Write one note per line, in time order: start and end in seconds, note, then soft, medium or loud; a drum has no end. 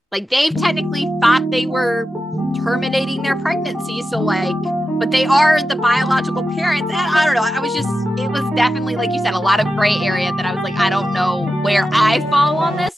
0.50 2.31 D#3 medium
0.50 2.33 G3 medium
0.56 2.35 A#3 medium
0.56 0.73 D#4 medium
0.61 2.37 F4 medium
0.79 0.96 G4 medium
1.01 1.19 F4 medium
1.24 1.67 D#4 medium
1.70 2.13 F4 medium
2.15 2.32 A4 medium
2.32 4.13 D#3 medium
2.32 4.15 G3 medium
2.38 4.17 A#3 medium
2.38 2.70 G4 loud
2.43 4.19 C4 medium
2.71 2.80 F4 medium
2.84 3.15 G4 medium
3.18 3.26 A4 medium
3.29 3.46 G4 medium
3.52 3.69 F4 medium
3.75 4.17 G4 medium
4.14 5.95 D#3 medium
4.14 5.97 G3 medium
4.20 5.99 A#3 medium
4.20 4.37 D#4 medium
4.25 6.01 F4 medium
4.42 4.60 G4 medium
4.65 4.82 F4 medium
4.88 5.31 D#4 medium
5.33 5.76 F4 medium
5.79 5.96 A4 medium
5.96 7.77 D#3 medium
5.96 7.79 G3 medium
6.02 7.81 A#3 medium
6.02 6.34 G4 loud
6.07 7.83 F4 medium
6.35 6.44 F4 medium
6.47 6.79 G4 medium
6.81 6.89 A4 medium
6.92 7.09 G4 medium
7.15 7.32 F4 medium
7.38 7.55 A4 medium
7.61 7.78 A#4 medium
7.78 9.59 A#2 medium
7.78 9.61 G3 medium
7.84 9.62 A#3 medium
7.84 8.01 G4 medium
7.89 9.64 G4 medium
8.06 8.23 A4 medium
8.29 8.46 G4 medium
8.51 8.94 D#4 medium
8.96 9.39 F4 medium
9.42 9.60 A4 medium
9.60 10.74 D3 medium
9.60 10.76 G3 medium
9.65 10.77 A#3 medium
9.65 9.97 G4 loud
9.71 10.79 G4 medium
10.00 10.08 F4 medium
10.11 10.43 G4 medium
10.44 10.53 A4 medium
10.56 10.73 G4 medium
10.76 11.40 D3 soft
10.76 11.46 G3 medium
10.76 11.47 A#3 soft
10.76 10.96 F4 medium
10.81 11.48 A#4 medium
11.01 11.44 G4 medium
11.41 12.89 D3 medium
11.41 12.89 F#3 medium
11.47 12.89 A3 medium
11.47 11.64 D4 medium
11.47 riser medium
11.52 12.89 F#4 medium
11.69 11.87 F#4 medium
11.92 12.09 D#4 medium
12.15 12.58 D4 medium
12.61 12.89 F#4 medium